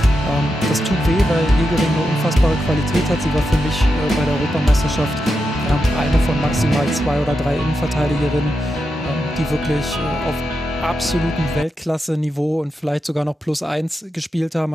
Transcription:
<<
  \new Staff \with { instrumentName = "Clean electric guitar" } { \time 4/4 \key b \dorian \tempo 4 = 103 r1 | r1 | r1 | b,8 b8 fis'8 dis'8 b8 fis8 b8 fis8 |
e,8 b8 gis'8 e'8 b8 e8 b8 e8 | }
  \new Staff \with { instrumentName = "Distorted electric guitar" } { \time 4/4 \key b \dorian <d fis a d'>8 <d fis a d'>16 <fis a d'>16 <d fis a d'>8. <fis a d'>16 <d fis a d'>16 <fis a d'>16 <d fis a d'>16 <fis a d'>16 <d fis a d'>8 <d fis a d'>16 <fis a d'>16 | <g, d g b d'>8 <d g b d'>16 <g b d'>16 <g, d g b d'>8. <g b d'>16 <d g b d'>16 <g b d'>16 <d g b d'>16 <g b d'>16 <g, d g b d'>8 <d g b d'>16 <g b d'>16 | <d fis a d'>8 <d fis a d'>16 <fis a d'>16 <d fis a d'>8. <fis a d'>16 <e gis b e'>16 <gis b e'>16 <e gis b e'>16 <gis b e'>16 <e gis b e'>8 <e gis b e'>16 <gis b e'>16 | r1 |
r1 | }
  \new Staff \with { instrumentName = "Overdriven electric guitar" } { \time 4/4 \key b \dorian <d fis a d'>8 <d fis a d'>8 <d fis a d'>16 <fis a d'>16 <d fis a d'>16 <fis a d'>8 <fis a d'>16 <d fis a d'>16 <fis a d'>16 <d fis a d'>8 <d fis a d'>16 <fis a d'>16 | <g, d g b d'>8 <d g b d'>8 <g, d g b d'>16 <g b d'>16 <d g b d'>16 <g b d'>8 <g b d'>16 <d g b d'>16 <g b d'>16 <g, d g b d'>8 <d g b d'>16 <g b d'>16 | <d fis a d'>8 <d fis a d'>8 <d fis a d'>16 <fis a d'>16 <d fis a d'>16 <fis a d'>16 <e gis b e'>16 <gis b e'>16 <e gis b e'>16 <gis b e'>16 <e gis b e'>8 <e gis b e'>16 <gis b e'>16 | <b, dis fis b dis'>4 <b, dis fis b dis'>8 <b, dis fis b dis'>8 <b, dis fis b dis'>4 <b, dis fis b dis'>8 <b, dis fis b dis'>8 |
<e gis b e'>4 <e gis b e'>8 <e gis b e'>8 <e gis b e'>4 <e gis b e'>8 <e gis b e'>8 | }
  \new Staff \with { instrumentName = "Fingered electric bass" } { \clef bass \time 4/4 \key b \dorian d,8 d,8 a,8 d,8 d,4 d,8 d8 | g,,8 g,,8 g,,8 g,,8 g,,8 g,,8 g,,8 e,8 | d,8 d,8 a,8 d,8 e,,4 e,,8 e,8 | b,,8 b,,8 b,,8 b,,8 b,,8 b,,8 dis,8 dis,8 |
e,,8 e,,8 e,,8 e,,8 e,,8 e,,8 gis,,8 f,,8 | }
  \new DrumStaff \with { instrumentName = "Drums" } \drummode { \time 4/4 <cymc bd>4 <cymc sn>8. bd16 <cymc bd>8 bd8 <cymc sn>4 | <cymc bd>4 <cymc sn>8. bd16 <cymc bd>8 bd8 <cymc sn>4 | <cymc bd>4 <cymc sn>8. bd16 <cymc bd>8 bd8 tommh16 toml16 sn16 sn16 | r4 r4 r4 r4 |
r4 r4 r4 r4 | }
>>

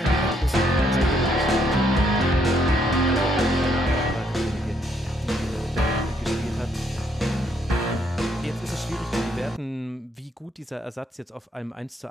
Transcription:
<<
  \new Staff \with { instrumentName = "Overdriven electric guitar" } { \clef bass \time 4/4 \key d \minor \tempo 4 = 126 <d, a, d>8 r8 <f, c f>8 <c g c'>8 <f, c f>8 <d, a, d>4 <c g c'>8 | <gis, ees gis>8 <f, c f>4 <d, a, d>8 <f, c f>8 <g, d g>8 <f, c f>4 | <d, a, d>8 r2. r8 | <d, a, d>8 r2. r8 |
<bes, f bes>8 r2. r8 | }
  \new Staff \with { instrumentName = "Picked electric bass" } { \clef bass \time 4/4 \key d \minor d,,8 r8 f,,8 c,8 f,,8 d,,4 c,8 | gis,,8 f,,4 d,,8 f,,8 g,,8 f,,4 | d,,8 a,,8 d,,8 d,,8 d,,8 d,,8 d,,8 d,,8 | d,,8 d,,8 d,,8 d,,8 d,,8 d,,8 c,8 d,,8 |
bes,,8 f,8 bes,,8 bes,,8 bes,,8 bes,,8 bes,,8 bes,,8 | }
  \new DrumStaff \with { instrumentName = "Drums" } \drummode { \time 4/4 <cymc bd>8 cymc16 bd16 <cymc sn>8 <cymc bd>8 <cymc bd>8 cymc8 <cymc sn>8 cymc8 | <cymc bd>8 cymc16 bd16 <cymc sn>8 <cymc bd>8 cymc8 cymc8 <cymc sn>16 sn16 cymc8 | <hho bd>4 <hho sn>4 hho4 <hho sn>4 | <hho bd>4 <hho sn>4 hho4 <hho sn>4 |
<hho bd>4 <hho sn>4 hho4 <hho sn>4 | }
>>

